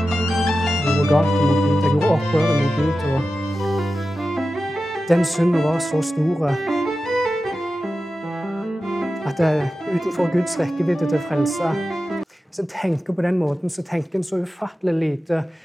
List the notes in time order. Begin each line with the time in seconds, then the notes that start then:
Already playing: F2 A3
0.09 F5 F6
0.28 G5 G6
0.47 A5 A6
0.65 F5 F6
0.84 G2 D4 E5 E6
1.03 D5 D6
1.23 B4 B5
1.82 B4 B5
2.01 A2 F4 A4 A5
2.20 C5 C6
2.40 D5 D6
2.59 C5 C6
2.79 F2 E4 B4 B5
2.98 A4 A5
3.18 G2 D4 C5 C6
3.57 G4 B4 B5
3.78 F4
3.97 E4
4.17 D4 F4 F5
4.37 C4 E4 E5
4.57 G4 G5
4.76 A4 C5 A5
4.95 G4 G5
5.14 E4 C5 E5
5.34 F4 F5
5.53 C#4 E4 E5
5.71 E4 E5
5.91 C#4 A4 C#5
6.30 A4
6.48 G4 G5
6.67 D4 F4 F5
6.86 A4 A5
7.06 A4 B4 B5
7.25 A4 A5
7.44 G4 A4 G5
7.54 F4 F5
7.83 G3 E4 E5
8.23 E3 C5
8.43 G3
8.62 A3 B4
8.82 G3 F4 F5
9.01 C4 E4 E5
9.21 G4 G5
9.40 A4 G5 A5
9.60 G4 G5
9.79 E4 E5 G5
9.99 F4 F5
10.18 C#4 E4 E5
10.37 E4 E5
10.56 C#4 C#5 G5
10.94 D4 D5 G5
11.14 E4 E5
11.32 D4 D5 F5
11.52 F4 F5
11.71 G3 G4 E5 G5
11.90 F4 F5
12.10 G3 E4 E5 F5
12.20 D4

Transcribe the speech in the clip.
Jeg gjorde galt imot Gud. Jeg gjorde opprør imot Gud. Og den synden var så stor at det er utenfor Guds rekkevidde til frelse Hvis en tenker på den måten, så tenker en så ufattelig lite